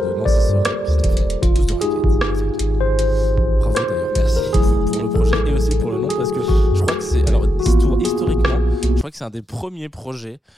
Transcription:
0.00 1.39 G3 medium
0.00 1.39 A#3 medium
0.00 1.40 F4 medium
0.00 1.45 G4 loud
0.00 1.45 A4 medium
0.00 0.27 A#4 medium
0.00 1.45 C5 loud
0.25 0.45 A1 medium
0.25 1.00 D5 loud
0.25 kick medium
0.49 0.62 G2 medium
0.65 cross-stick loud
0.65 closed hi-hat medium
0.88 1.01 D2 medium
1.04 1.37 E1 medium
1.04 kick medium
1.04 closed hi-hat medium
1.17 closed hi-hat medium
1.30 closed hi-hat soft
1.42 1.75 F1 loud
1.42 1.79 F4 medium
1.42 kick loud
1.42 closed hi-hat medium
1.56 closed hi-hat medium
1.69 closed hi-hat soft
1.81 2.95 G#3 soft
1.81 2.95 D#4 medium
1.81 2.95 G4 medium
1.81 2.78 G#4 loud
1.81 closed hi-hat medium
2.04 2.50 G1 medium
2.04 kick loud
2.21 cross-stick loud
2.59 3.73 G#1 medium
2.59 closed hi-hat medium
2.81 3.74 C5 loud
2.99 closed hi-hat medium
3.38 kick medium
3.75 4.39 C5 loud
3.75 cross-stick loud
3.75 closed hi-hat medium
4.15 kick medium
4.15 closed hi-hat medium
4.36 4.52 A#4 medium
4.53 4.87 F#1 loud
4.53 5.67 F#3 medium
4.53 5.68 A3 medium
4.53 5.68 E4 medium
4.53 5.17 G#4 loud
4.53 kick loud
4.53 closed hi-hat medium
4.93 closed hi-hat medium
5.15 5.81 A1 medium
5.15 5.89 A4 medium
5.15 kick loud
5.33 cross-stick loud
5.71 closed hi-hat medium
5.93 6.10 F#4 medium
6.09 6.46 G#4 medium
6.09 closed hi-hat medium
6.48 6.68 G#1 medium
6.48 7.23 F#4 medium
6.48 kick medium
6.72 6.85 F#2 medium
6.88 cross-stick loud
6.88 closed hi-hat medium
7.11 7.29 C#2 loud
7.27 7.60 F#1 medium
7.27 kick medium
7.27 closed hi-hat medium
7.60 7.66 F#4 medium
7.66 7.99 G#1 loud
7.66 8.21 A#3 medium
7.66 8.21 B3 medium
7.66 8.06 F4 loud
7.66 8.21 F#4 medium
7.66 kick loud
7.66 closed hi-hat medium
8.05 9.01 G#4 medium
8.05 closed hi-hat medium
8.27 8.74 A#1 loud
8.27 kick loud
8.45 cross-stick loud
8.83 9.01 B1 loud
8.83 9.01 A#3 soft
8.83 9.01 B3 soft
8.83 9.01 F#4 medium
8.83 closed hi-hat medium

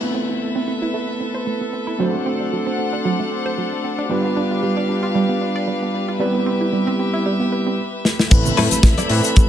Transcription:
0.00 1.96 A3 medium
0.00 1.96 B3 medium
0.00 0.13 B3 medium
0.00 1.97 C4 medium
0.00 1.97 E4 medium
0.00 4.06 A4 medium
0.00 1.97 B4 medium
0.00 1.98 E5 medium
0.15 0.20 C4 loud
0.29 0.36 E4 medium
0.41 0.49 A3 medium
0.56 0.62 C4 medium
0.68 0.76 C4 medium
0.82 0.86 E4 medium
0.94 1.02 A3 loud
1.08 1.18 B3 medium
1.21 1.32 C4 medium
1.34 1.41 C5 medium
1.47 1.55 A3 medium
1.61 1.65 B3 medium
1.73 1.81 C4 medium
1.87 1.91 E4 loud
1.99 2.08 F#3 medium
1.99 4.07 A3 medium
1.99 4.07 C4 medium
1.99 4.07 D4 medium
1.99 6.17 D4 medium
1.99 4.07 F#4 medium
1.99 4.08 C5 medium
1.99 4.08 F#5 medium
2.14 2.24 A3 medium
2.26 2.31 C4 loud
2.41 2.47 D4 medium
2.53 2.60 F#3 medium
2.67 2.73 C4 medium
2.79 2.86 C4 medium
2.93 2.97 D4 medium
3.05 3.13 F#3 loud
3.19 3.29 A3 medium
3.32 3.43 C4 medium
3.46 3.52 C5 medium
3.58 3.66 F#3 medium
3.72 3.76 A3 medium
3.84 3.92 C4 medium
3.98 4.02 D4 loud
4.09 6.17 G3 medium
4.09 4.18 G3 medium
4.09 6.18 B3 medium
4.09 6.18 D4 medium
4.09 6.18 F4 medium
4.09 6.19 G4 medium
4.09 8.27 B4 medium
4.09 6.18 B4 medium
4.09 6.19 F5 medium
4.25 4.35 B3 medium
4.37 4.41 D4 medium
4.51 4.58 F4 medium
4.63 4.71 G3 medium
4.77 4.84 D4 loud
4.89 4.97 D4 medium
5.03 5.07 F4 medium
5.15 5.23 G3 medium
5.29 5.39 B3 medium
5.41 5.53 D4 medium
5.56 5.62 D5 medium
5.68 5.76 G3 medium
5.82 5.86 B3 medium
5.94 6.02 D4 medium
6.08 6.12 F4 loud
6.19 7.78 G3 medium
6.19 6.28 G3 loud
6.19 7.78 B3 medium
6.19 7.78 C4 medium
6.19 7.78 E4 medium
6.19 8.29 G4 medium
6.19 7.79 B4 medium
6.19 8.29 E5 medium
6.35 6.45 B3 medium
6.46 6.51 C4 medium
6.61 6.68 E4 medium
6.73 6.81 G3 medium
6.87 6.94 C4 loud
6.99 7.07 C4 medium
7.14 7.18 E4 medium
7.26 7.34 G3 medium
7.40 7.50 B3 medium
7.52 7.60 B4 medium
7.67 7.73 C4 medium
8.05 snare medium
8.19 snare loud
8.30 8.52 A1 loud
8.30 9.07 A3 medium
8.30 9.07 C4 medium
8.30 9.07 E4 medium
8.30 9.48 A4 medium
8.30 9.08 B4 medium
8.30 9.48 E5 medium
8.30 9.48 B5 medium
8.30 kick loud
8.30 closed hi-hat medium
8.30 crash loud
8.30 shaker medium
8.45 low conga medium
8.45 shaker medium
8.57 8.68 A2 loud
8.57 8.78 C4 loud
8.57 8.78 E4 medium
8.57 8.78 A4 medium
8.57 8.78 B4 loud
8.57 open hi-hat loud
8.57 high conga medium
8.71 8.81 A1 soft
8.71 closed hi-hat medium
8.71 muted conga medium
8.71 shaker medium
8.83 8.94 A1 medium
8.83 kick loud
8.83 snare loud
8.83 closed hi-hat medium
8.83 shaker medium
8.98 9.30 C4 medium
8.98 9.30 E4 medium
8.98 9.30 A4 medium
8.98 9.30 D5 medium
8.98 closed hi-hat medium
8.98 muted conga medium
8.98 high conga medium
8.98 shaker medium
9.09 9.21 A2 medium
9.09 9.48 A3 medium
9.09 9.48 C4 medium
9.09 9.48 E4 medium
9.09 9.48 B4 loud
9.09 cross-stick medium
9.09 open hi-hat loud
9.24 closed hi-hat medium
9.24 shaker medium
9.36 9.48 A1 medium
9.36 kick loud
9.36 closed hi-hat medium
9.36 shaker medium

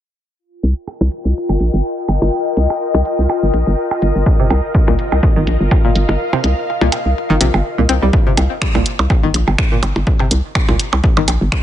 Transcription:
0.39 8.13 F4 medium
0.56 8.13 A#4 medium
0.56 5.12 G5 medium
0.63 0.74 C2 loud
0.63 closed hi-hat medium
0.78 8.13 D#5 medium
0.88 percussion blips soft
1.01 1.09 C2 medium
1.01 percussion blips medium
1.12 closed hi-hat medium
1.25 1.33 C2 medium
1.49 1.58 G1 medium
1.49 percussion blips soft
1.60 1.70 A#1 medium
1.60 closed hi-hat medium
1.74 1.82 G1 loud
2.08 2.19 G1 loud
2.08 closed hi-hat medium
2.08 percussion blips soft
2.22 2.30 G1 loud
2.22 percussion blips medium
2.57 2.67 C2 loud
2.57 closed hi-hat medium
2.70 percussion blips soft
2.94 3.03 C2 medium
2.94 percussion blips medium
3.05 closed hi-hat medium
3.19 3.27 C2 medium
3.29 percussion blips soft
3.43 3.51 G1 medium
3.54 3.64 A#1 medium
3.54 closed hi-hat loud
3.67 3.75 G1 loud
3.91 percussion blips soft
4.02 4.12 G1 loud
4.02 closed hi-hat medium
4.16 4.24 G1 medium
4.26 kick loud
4.40 4.45 C3 medium
4.50 4.61 C2 loud
4.50 closed hi-hat medium
4.50 percussion blips soft
4.75 kick loud
4.88 4.96 C2 medium
4.88 4.93 A#2 medium
4.88 percussion blips medium
4.96 8.13 F5 medium
4.96 closed hi-hat medium
5.12 5.20 C2 medium
5.12 percussion blips soft
5.23 kick loud
5.36 5.45 G1 medium
5.36 5.41 D#3 medium
5.47 5.57 A#1 medium
5.47 closed hi-hat loud
5.61 5.69 G1 loud
5.71 kick loud
5.71 percussion blips soft
5.85 5.90 A#2 medium
5.95 6.06 G1 loud
5.95 closed hi-hat loud
6.09 6.17 G1 loud
6.09 percussion blips medium
6.33 6.38 C3 medium
6.33 percussion blips soft
6.33 percussion blips medium
6.44 6.54 C2 loud
6.44 closed hi-hat medium
6.81 6.90 C2 medium
6.81 6.87 A#2 medium
6.81 percussion blips medium
6.92 closed hi-hat medium
6.92 percussion blips soft
7.06 7.14 C2 medium
7.30 7.38 G1 medium
7.30 7.35 D#3 medium
7.41 7.51 A#1 medium
7.41 7.45 C3 medium
7.41 closed hi-hat medium
7.54 7.62 G1 loud
7.54 percussion blips soft
7.78 7.87 C2 loud
7.78 7.80 A#2 medium
7.89 7.99 C2 medium
7.89 7.92 C4 medium
7.89 closed hi-hat medium
8.02 8.11 C2 loud
8.02 8.08 G3 medium
8.13 kick loud
8.27 8.32 C3 medium
8.37 8.48 C2 loud
8.37 closed hi-hat medium
8.37 percussion blips soft
8.62 finger snap medium
8.62 kick loud
8.75 8.83 C2 medium
8.75 8.80 A#2 medium
8.75 percussion blips soft
8.75 percussion blips loud
8.86 closed hi-hat medium
8.99 9.08 C2 medium
8.99 percussion blips medium
9.10 kick loud
9.10 percussion blips soft
9.23 9.32 G1 medium
9.23 9.29 D#3 medium
9.34 9.45 A#1 medium
9.34 closed hi-hat medium
9.48 9.56 G1 loud
9.48 percussion blips soft
9.58 finger snap loud
9.58 kick loud
9.72 9.77 A#2 medium
9.83 9.93 G1 loud
9.83 closed hi-hat medium
9.83 percussion blips medium
9.83 percussion blips soft
9.96 10.04 G1 loud
9.96 percussion blips medium
10.07 kick loud
10.20 10.25 C3 medium
10.20 percussion blips soft
10.31 10.41 C2 loud
10.31 closed hi-hat loud
10.55 finger snap medium
10.55 kick loud
10.55 percussion blips soft
10.69 10.77 C2 medium
10.69 10.74 A#2 medium
10.69 percussion blips loud
10.79 closed hi-hat medium
10.93 11.01 C2 medium
10.93 percussion blips medium
10.93 percussion blips soft
11.04 kick loud
11.17 11.25 G1 medium
11.17 11.22 D#3 medium
11.17 percussion blips medium
11.28 11.38 A#1 medium
11.28 closed hi-hat loud
11.28 percussion blips soft
11.41 11.50 G1 loud
11.52 finger snap loud
11.52 kick loud

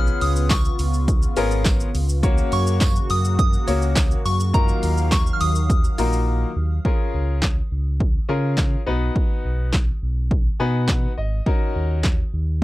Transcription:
0.00 0.11 B1 medium
0.00 4.50 C#3 medium
0.00 0.60 B3 medium
0.00 2.21 B3 medium
0.00 0.60 C#4 medium
0.00 0.60 F4 medium
0.00 2.21 F4 medium
0.00 0.60 G#4 medium
0.00 0.60 B4 medium
0.00 0.22 F6 loud
0.07 shaker soft
0.21 0.68 C#2 loud
0.21 0.51 D#6 loud
0.21 open hi-hat medium
0.21 shaker medium
0.36 shaker medium
0.50 1.91 C#6 medium
0.50 kick loud
0.50 snare loud
0.50 clap loud
0.50 closed hi-hat medium
0.50 tambourine medium
0.50 shaker medium
0.65 shaker medium
0.79 1.26 C#2 medium
0.79 open hi-hat medium
0.79 shaker medium
0.94 shaker medium
1.08 kick loud
1.08 closed hi-hat medium
1.08 shaker medium
1.22 shaker medium
1.37 1.84 G#1 medium
1.37 1.87 B3 medium
1.37 1.87 C#4 medium
1.37 1.87 F4 medium
1.37 1.87 G#4 medium
1.37 1.87 A#4 loud
1.37 open hi-hat medium
1.37 shaker medium
1.51 shaker medium
1.65 kick loud
1.65 snare loud
1.65 clap loud
1.65 closed hi-hat medium
1.65 tambourine medium
1.65 shaker medium
1.80 shaker medium
1.94 2.41 C#2 medium
1.94 open hi-hat medium
1.94 shaker medium
2.09 shaker medium
2.23 2.90 A#3 medium
2.23 4.52 A#3 medium
2.23 2.90 C#4 medium
2.23 2.91 F#4 medium
2.23 4.52 F#4 medium
2.23 2.91 A#4 medium
2.23 2.91 C#5 loud
2.23 kick loud
2.23 closed hi-hat medium
2.23 shaker medium
2.38 shaker soft
2.52 2.99 F#2 loud
2.52 3.12 C#6 loud
2.52 open hi-hat medium
2.52 shaker soft
2.67 shaker medium
2.80 kick loud
2.80 snare loud
2.80 clap loud
2.80 closed hi-hat medium
2.80 tambourine medium
2.80 shaker medium
2.96 shaker medium
3.10 3.57 F#2 medium
3.10 3.38 D#6 loud
3.10 open hi-hat medium
3.10 shaker medium
3.25 shaker medium
3.39 4.28 D#6 loud
3.39 kick loud
3.39 closed hi-hat medium
3.39 shaker medium
3.53 shaker medium
3.67 4.15 C#2 loud
3.67 4.18 A#3 medium
3.67 4.18 C#4 medium
3.67 4.18 F#4 medium
3.67 4.18 A#4 medium
3.67 4.18 C#5 medium
3.67 open hi-hat medium
3.67 shaker medium
3.82 shaker medium
3.96 kick loud
3.96 snare loud
3.96 clap loud
3.96 closed hi-hat medium
3.96 tambourine medium
3.96 shaker medium
4.11 shaker medium
4.25 4.72 F#2 medium
4.25 4.55 C#6 loud
4.25 open hi-hat medium
4.25 shaker medium
4.40 shaker medium
4.54 6.83 D#3 medium
4.54 6.83 F#3 medium
4.54 5.21 A#3 medium
4.54 5.21 D#4 medium
4.54 5.21 F4 medium
4.54 5.21 F#4 medium
4.54 5.21 A#4 medium
4.54 6.83 F5 medium
4.54 5.14 A#5 medium
4.54 kick loud
4.54 closed hi-hat medium
4.54 shaker medium
4.68 shaker soft
4.83 5.30 D#2 loud
4.83 open hi-hat medium
4.83 shaker medium
4.97 shaker medium
5.11 5.34 C#6 medium
5.11 kick loud
5.11 snare loud
5.11 clap loud
5.11 closed hi-hat medium
5.11 tambourine medium
5.11 shaker medium
5.27 shaker medium
5.33 5.40 F6 medium
5.41 5.88 D#2 loud
5.41 6.52 D#6 medium
5.41 open hi-hat medium
5.41 shaker medium
5.55 shaker medium
5.70 kick loud
5.70 closed hi-hat medium
5.70 shaker medium
5.84 shaker medium
5.98 6.45 A#1 medium
5.98 6.49 A#3 medium
5.98 6.49 D#4 medium
5.98 6.49 F4 medium
5.98 6.49 F#4 medium
5.98 6.49 A#4 medium
5.98 open hi-hat medium
5.98 shaker medium
6.13 shaker medium
6.56 6.80 D#2 medium
6.85 7.52 C#4 medium
6.85 7.52 F4 medium
6.85 7.52 G#4 medium
6.85 7.52 A#4 loud
6.85 kick loud
7.14 7.61 C#2 medium
7.42 kick loud
7.42 snare medium
7.42 clap loud
7.71 8.18 C#2 medium
8.00 kick loud
8.29 8.76 C#3 loud
8.29 8.79 C#4 medium
8.29 8.80 F4 medium
8.29 8.80 G#4 medium
8.29 8.80 A#4 medium
8.57 kick loud
8.57 snare medium
8.57 clap loud
8.86 9.10 B1 loud
8.86 9.79 B3 medium
8.86 9.79 D#4 medium
8.86 9.79 F#4 medium
8.86 9.79 B4 loud
9.16 kick loud
9.45 9.91 B1 medium
9.73 kick loud
9.73 snare loud
9.73 clap loud
10.02 10.49 B1 loud
10.31 kick loud
10.60 11.07 B2 loud
10.60 11.10 B3 medium
10.60 11.10 D#4 medium
10.60 11.10 F#4 medium
10.60 11.10 B4 loud
10.60 10.87 G#5 medium
10.88 kick loud
10.88 snare medium
10.88 clap loud
11.18 11.41 G#1 loud
11.18 11.44 D#5 medium
11.46 12.14 C#4 medium
11.46 12.14 D#4 medium
11.46 12.14 F#4 medium
11.46 12.14 A#4 loud
11.46 kick loud
11.75 12.22 D#2 medium
12.04 kick loud
12.04 snare medium
12.04 clap loud
12.33 12.63 D#2 medium

